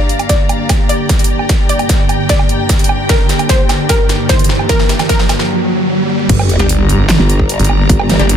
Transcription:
Already playing: ambient pad G2 D3 A#3 G4, string section G4 D5 F5 A#5, synth pluck D5, riser
0.09 closed hi-hat
0.19 closed hi-hat, low woodblock
0.29 synth pluck D5, kick, snare, closed hi-hat
0.49 closed hi-hat, low woodblock
0.69 kick, snare, closed hi-hat, low woodblock
0.89 synth pluck D5, closed hi-hat
0.96 string section G5
1.09 kick, snare, closed hi-hat
1.19 closed hi-hat
1.24 closed hi-hat
1.39 low woodblock
1.49 kick, snare, closed hi-hat
1.69 synth pluck D5, closed hi-hat
1.79 closed hi-hat, low woodblock
1.89 kick, snare, closed hi-hat
2.09 closed hi-hat, low woodblock
2.29 synth pluck D5, kick, snare, closed hi-hat
2.39 low woodblock
2.49 closed hi-hat
2.69 kick, snare, closed hi-hat
2.79 closed hi-hat
2.84 closed hi-hat
2.89 low woodblock
3.09 synth pluck A#4, kick, snare, closed hi-hat
3.29 snare, closed hi-hat
3.39 closed hi-hat, low woodblock
3.49 synth pluck C5, kick, snare, closed hi-hat
3.69 snare, closed hi-hat, low woodblock
3.89 synth pluck A#4, kick, snare, closed hi-hat, low woodblock
4.09 snare, closed hi-hat
4.29 synth pluck C5, kick, snare, closed hi-hat
4.39 closed hi-hat
4.44 closed hi-hat
4.49 snare
4.59 low woodblock
4.69 synth pluck A#4, kick, snare, closed hi-hat
4.79 snare
4.89 snare, closed hi-hat
4.99 snare, closed hi-hat, low woodblock
5.09 synth pluck A#4, kick, snare, closed hi-hat
5.19 snare
5.29 snare, closed hi-hat, low woodblock
5.39 snare
6.09 high tom
6.19 mid tom
6.29 wobble bass G1, ambient pad D3 G3 A#3, string section G4, kick, closed hi-hat, crash, sub drop
6.39 low woodblock
6.45 string section D5
6.49 closed hi-hat
6.59 detuned saw bass G1, synth stab G3 D4 G4, closed hi-hat
6.69 closed hi-hat
6.77 string section A#5
6.89 closed hi-hat
7.09 snare, clap, closed hi-hat
7.19 wobble bass G1
7.29 closed hi-hat
7.39 kick
7.49 closed hi-hat
7.59 detuned saw bass G1, closed hi-hat
7.64 closed hi-hat
7.69 low woodblock
7.79 detuned saw bass G1
7.89 wobble bass G1, kick, closed hi-hat
7.99 low woodblock
8.09 snare, closed hi-hat
8.19 detuned saw bass G1, synth stab G3 D4 G4, closed hi-hat
8.29 closed hi-hat

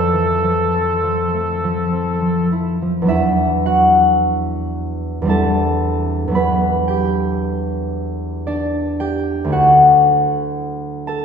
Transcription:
Already playing: harp F2 F3 A3 E4 F4 B4 C5 D5 F5 A5 C6, cor anglais A4
0.13 harp E3
0.43 harp F3
0.76 harp C4
1.03 harp F3
1.33 harp A3
1.64 harp F3
1.92 harp C4
2.21 harp F3
2.52 harp E4
2.82 harp F3
3.02 harp E2 F#3 B3
3.07 harp D4 E4 E5
3.66 harp F#4 F#5
5.22 harp E2 G3 C4
5.28 harp D4 E4 A4 A5
6.28 harp E2 F#3 B3
6.32 harp D4 E4 B4 B5
6.88 harp G4 G5
8.47 harp D4 D5
9.00 harp G4 G5
9.44 harp D2 A3 D4
9.49 harp E4 F#4 F#5
11.07 harp A4 A5

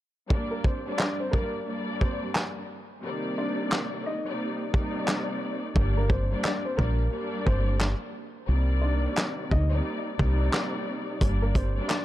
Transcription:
0.29 string section G2 G3 A#3 D4 D5, kick
0.51 upright piano A#3 A#4
0.64 upright piano C4 C5, kick
0.85 string section G2 G3 A#3 D4 D5
0.98 upright piano D4 D5, finger snap, snare, clap
1.20 upright piano C4 C5
1.31 string section G2 G3 A#3 D4 D5, upright piano A#3 A#4, kick
1.65 string section G2 G3 A#3 D4 D5
2.01 upright piano C4 C5, kick
2.34 finger snap, snare, clap
3.02 string section C3 D#3 G3 A#3 D5
3.38 upright piano D4 D5
3.71 finger snap, snare, clap
4.06 upright piano D#4 D#5
4.25 string section C3 G3 A#3 D#4 D5
4.71 string section C3 G3 A#3 D#4 D5, kick
5.07 finger snap, snare, clap
5.74 fingered electric bass G1, string section G2 G3 A#3 D4 D5, kick
5.97 upright piano A#3 A#4
6.09 upright piano C4 C5, kick
6.30 string section G2 G3 A#3 D4 D5
6.43 upright piano D4 D5, finger snap, snare, clap
6.65 upright piano C4 C5
6.77 fingered electric bass A#1, string section G2 G3 A#3 D4 D5, upright piano A#3 A#4, kick
7.10 string section G2 G3 A#3 D4 D5
7.46 fingered electric bass G1, upright piano C4 C5, kick
7.80 finger snap, snare, clap
8.47 fingered electric bass C2, string section C3 D#3 G3 A#3 D5
8.82 upright piano D4 D5
9.16 finger snap, snare, clap
9.51 fingered electric bass D2, upright piano D#4 D#5, kick
9.70 string section C3 G3 A#3 D#4 D5
10.17 fingered electric bass C2, string section C3 G3 A#3 D#4 D5, kick
10.53 finger snap, snare, clap
11.19 fingered electric bass G1, string section G2 G3 A#3 D4 D5, kick, closed hi-hat
11.42 upright piano A#3 A#4
11.55 upright piano C4 C5, kick, closed hi-hat, shaker
11.75 string section G2 G3 A#3 D4 D5
11.88 upright piano D4 D5, finger snap, snare, clap, closed hi-hat

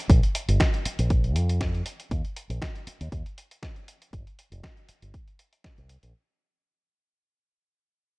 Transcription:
0.09 fingered electric bass A#1, kick, closed hi-hat
0.23 closed hi-hat
0.35 closed hi-hat
0.48 fingered electric bass G1, closed hi-hat
0.60 kick, snare, closed hi-hat
0.74 closed hi-hat
0.85 muted fingered electric bass stroke, closed hi-hat
0.99 fingered electric bass A#1, closed hi-hat
1.10 kick, closed hi-hat
1.24 closed hi-hat
1.36 fingered electric bass F2, closed hi-hat
1.49 closed hi-hat
1.61 kick, snare, closed hi-hat
1.74 closed hi-hat
1.86 closed hi-hat
2.00 closed hi-hat
2.11 fingered electric bass D#2, kick, closed hi-hat
2.25 closed hi-hat
2.36 closed hi-hat
2.50 fingered electric bass A#1, closed hi-hat
2.62 kick, snare, closed hi-hat
2.75 closed hi-hat
2.87 muted fingered electric bass stroke, closed hi-hat
3.01 fingered electric bass D#2, closed hi-hat
3.12 fingered electric bass D#2, kick, closed hi-hat
3.26 closed hi-hat
3.38 closed hi-hat
3.51 closed hi-hat
3.63 kick, snare, closed hi-hat
3.76 closed hi-hat
3.88 closed hi-hat
4.02 closed hi-hat
4.13 fingered electric bass G1, kick, closed hi-hat
4.27 closed hi-hat
4.39 closed hi-hat
4.52 fingered electric bass F1, closed hi-hat
4.64 kick, snare, closed hi-hat
4.77 closed hi-hat
4.89 muted fingered electric bass stroke, closed hi-hat
5.02 fingered electric bass G1, closed hi-hat
5.14 kick, closed hi-hat
5.28 closed hi-hat
5.39 closed hi-hat
5.53 closed hi-hat
5.64 kick, snare, closed hi-hat
5.78 fingered electric bass C2, closed hi-hat
5.89 closed hi-hat
6.03 fingered electric bass A#1, closed hi-hat

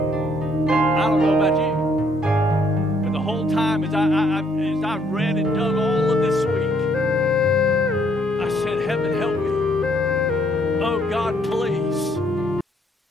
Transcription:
Already playing: harp D#1 D#2 A#2 D#3 A#3 G4 C5 D#5 G5
0.13 harp D4
0.41 harp D#4
0.66 harp D4 C5 G#5 C6
0.72 harp F5
0.95 harp D#4
1.18 harp D4 A#4 G5 A#5
1.23 harp D#5
1.48 harp A#3
1.72 harp D#3
1.98 harp A#2
2.22 harp G#1 G#2 G#4 D5 F5 G#5
2.50 harp D#3
2.76 harp G3
3.03 harp C4
3.30 harp D#4
3.56 harp C4
3.84 harp D#4
4.11 harp C4
4.37 harp D#4
4.65 harp C4
4.92 harp G3
5.18 harp D#3
5.45 harp C2, clarinet A4
5.69 harp C4
5.95 harp D#3
6.20 harp C4
6.45 harp G2, clarinet A#4
6.71 harp C4
6.94 harp D4, clarinet C5
7.18 harp C4
7.43 harp G2
7.67 harp F2
7.92 harp G2, clarinet G#4
8.16 harp C4
8.40 harp A#1
8.63 harp C4
8.87 harp D#3, clarinet A#4
9.11 harp C4, clarinet G#4
9.34 harp F2, clarinet G4
9.58 harp C4
9.82 harp D4, clarinet C5
10.06 harp C4
10.28 harp F2, clarinet A#4
10.51 harp D#2
10.74 harp F2
10.99 harp C4, clarinet G#4
11.22 harp C2, clarinet G4
11.45 harp D4
11.68 harp D#3
11.92 harp D4
12.15 harp G2, clarinet F4
12.37 harp D4

